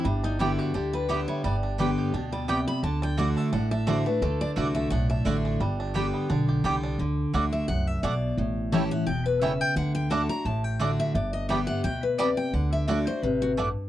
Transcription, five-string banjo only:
X:1
M:4/4
L:1/8
Q:"Swing" 1/4=173
K:G
V:1 name="Five-string banjo"
G, D G, G D G, B, G, | G, D G, G D G, B, G, | D D A, D D D A, D | A, D A, D D D D D |
G, D G, B, D G B, D | z2 [A,D] z3 [A,D] z | z2 [G,^CE] z3 [G,CE] z | z2 [A,D] z3 [A,D] z |
z2 [G,B,D] z3 [G,B,D] z | z2 [A,D] z3 [A,D] z |]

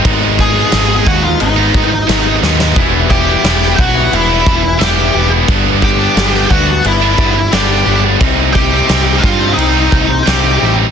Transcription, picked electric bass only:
X:1
M:4/4
L:1/8
Q:1/4=88
K:Glyd
V:1 name="Picked electric bass" clef=bass
^G,,,2 G,,, ^D,, G,,, G,,, G,,, D,, | E,,,2 E,,, B,,, E,,, E,,, E,,, E,,, | G,,,2 G,,, D,, G,,, G,,, G,,, G,,, | =C,,2 C,, G,, C,, C,, C,, A,,, |]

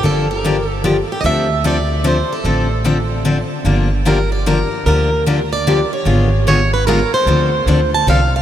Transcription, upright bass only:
X:1
M:3/4
L:1/8
Q:"Swing" 1/4=149
K:Dm
V:1 name="Upright bass" clef=bass
G,,,6 | D,,6 | A,,,6 | G,,,6 |
D,,6 | ^G,,,6 | D,,2 D,,2 C,,2 |]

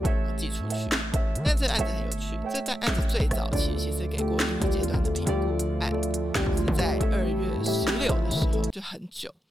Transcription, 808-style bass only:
X:1
M:4/4
L:1/16
Q:1/4=138
K:Dm
V:1 name="808-style bass" clef=bass
A,,,4- A,,, A,,2- A,,/2 A,,,2- A,,,/2 A,,,2 E, A,,,3 | A,,,3 G,,,3/2 A,,,3/2 z4 A,,, A,,,2 A,,, A,,,2 | D,,8- D,,2 ^C,,2 E,, D,,2 F,, | D,,8- D,,2 D,, D,,2 D, D,,2 |
A,,,4- A,,, A,,2- A,,/2 A,,,2- A,,,/2 A,,,2 E, A,,,3 |]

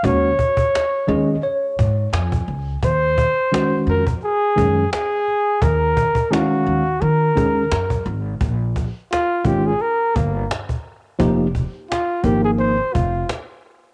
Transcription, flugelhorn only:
X:1
M:4/4
L:1/16
Q:"Swing 16ths" 1/4=86
K:Bbm
V:1 name="Flugelhorn"
d8 z8 | c6 B2 A4 A4 | B4 G4 B6 z2 | z4 F2 =G A B2 B,2 z4 |
z4 F2 =G A c2 F2 z4 |]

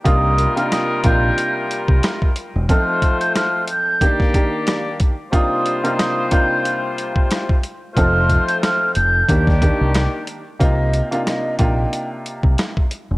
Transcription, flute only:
X:1
M:4/4
L:1/16
Q:"Swing 16ths" 1/4=91
K:Cdor
V:1 name="Flute"
e'3 f' e'2 g'3 z6 z | f'3 g' f'2 g'3 z6 z | e'3 f' e'2 g'3 z6 z | f'3 g' f'2 g'3 z6 z |
e3 f e2 g3 z6 z |]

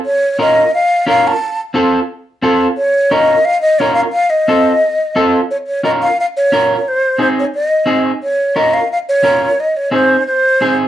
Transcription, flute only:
X:1
M:4/4
L:1/8
Q:1/4=176
K:Bbm
V:1 name="Flute"
d2 e2 f2 f =a- | =a z6 z | d2 e2 f e d f | f e6 z |
d d e f f d3 | c2 c d e3 z | d2 e f f d3 | e d c2 c3 z |]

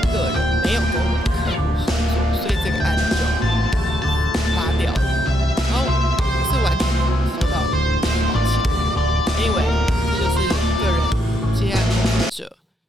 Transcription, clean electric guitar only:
X:1
M:4/4
L:1/8
Q:1/4=98
K:Dm
V:1 name="Clean electric guitar"
B,, F, D B F D B, D | D,, A,, D, F A, D, A,, D, | C, G, E c G E C E | D,, A,, D, F2 D, A,, D, |
B,, F, D B A,, ^C A, C |]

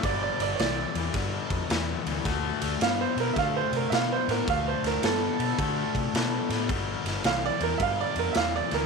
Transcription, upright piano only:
X:1
M:4/4
L:1/8
Q:"Swing" 1/4=108
K:Gmix
V:1 name="Upright piano"
(3d d d [^cd]4 z2 | z2 (3f c _B (3[ef] c B (3[ef] c B | (3f c _B A6 | z2 (3f d _B (3[ef] d B (3[ef] d B |]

